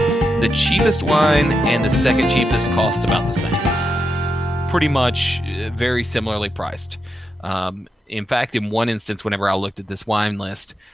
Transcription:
Already playing: G3 A#3
0.08 A#3, snare
0.21 G1, kick, snare, muted conga, low agogo, maracas
0.37 D2 C4
0.49 D5, maracas
0.65 G5, maracas
0.78 E1 A#3 D4 A#4, kick, snare, high conga, low agogo, maracas
1.07 E3 A3 G4 G5, snare, high conga, maracas
1.22 G2 A#4, snare, low agogo
1.36 C2 C4 C5, kick, snare, maracas
1.51 A3 A5, snare
1.64 G3 C5, snare, muted conga, low agogo, maracas
1.79 C2 C4 E5
1.92 A3 C4, muted clean electric guitar stroke, kick, snare, high conga, maracas
2.08 A3 C5, snare, low agogo
2.20 C2 D4 F4 C5, muted conga, maracas
2.37 A#3, snare, maracas
2.50 A#1 A#4, kick, snare, low agogo, maracas
2.54 muted conga
2.64 F2 C4 D5
2.78 A5, maracas
2.83 high conga
2.96 A#1
3.08 A#3 D5, kick, snare, high conga, low agogo, maracas
3.25 high conga
3.36 A1 D4 A#4, snare, low conga, maracas
3.52 D5, snare, low conga, low agogo, maracas
3.59 G4
3.65 F1 F3 F4 A4, kick, snare, crash, muted conga, low agogo, maracas
3.71 F5

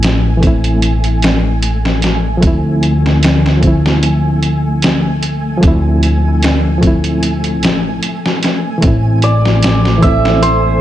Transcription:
Already playing: A1 E3 A3 C4 E4 G#5
0.03 snare, closed hi-hat
0.37 E3 A3
0.43 C4, kick, closed hi-hat
0.47 E4
0.64 closed hi-hat
0.82 closed hi-hat
1.04 closed hi-hat
1.22 snare, closed hi-hat
1.63 closed hi-hat
1.85 snare
2.02 snare, closed hi-hat
2.37 F3 A3
2.42 D2 C4, kick, closed hi-hat
2.47 E4
2.83 closed hi-hat
3.06 snare
3.23 snare, closed hi-hat
3.46 snare
3.57 F3 A3
3.63 C4, kick, closed hi-hat
3.67 E4
3.86 snare
4.03 closed hi-hat
4.43 closed hi-hat
4.82 snare, closed hi-hat
5.23 closed hi-hat
5.57 F3 A3
5.63 D2 C4, kick, closed hi-hat
5.67 E4
6.03 closed hi-hat
6.43 snare, closed hi-hat
6.78 F3 A3
6.83 C4, kick, closed hi-hat
6.87 E4
7.04 closed hi-hat
7.23 closed hi-hat
7.44 closed hi-hat
7.63 A1, snare, closed hi-hat
8.03 closed hi-hat
8.26 snare
8.43 snare, closed hi-hat
8.78 E3 A3
8.82 A1 C4 A4 C5 C6, kick, closed hi-hat
8.87 E4
9.22 D5, closed hi-hat
9.45 snare
9.63 snare, closed hi-hat
9.85 snare
9.98 E3 A3
10.02 C4 E5, kick, closed hi-hat
10.08 E4
10.25 snare
10.42 C5, closed hi-hat

